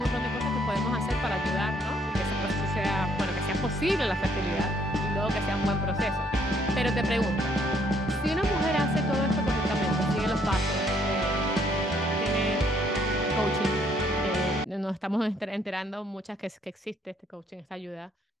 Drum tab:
CC |------------------------|x-----------------------|------------------------|------------------------|
RD |x---x---x---x---x---x---|----x---x---x---x---x---|------------------------|------------------------|
SD |o-------o-------o-------|o---o---o---o---o---o---|o---o---o---o---o---o---|o-o-o-o-o-o-o-o-o-o-o-o-|
BD |o-----------o-----------|o-----------------------|o-----------------------|o-----------------------|

CC |------------------------|x-----------------------|------------------------|
RD |------------------------|----x---x---x---x---x---|x---x---x---x---x---x---|
SD |o-o-o-o-o-o-o-oooooooooo|------------o-----------|------------o-----------|
BD |o-----------o-----------|o-----------------------|o-----------------------|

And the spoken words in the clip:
montón de cosas que podemos hacer para ayudarnos y que ese proceso sea, bueno, que sea posible la fertilidad y luego que sea un buen proceso. Pero te pregunto, si una mujer hace todo esto correctamente, sigue los pasos, em, tiene el coaching, que nos estamos enter- enterando muchas que, que existe este coaching, esta ayuda,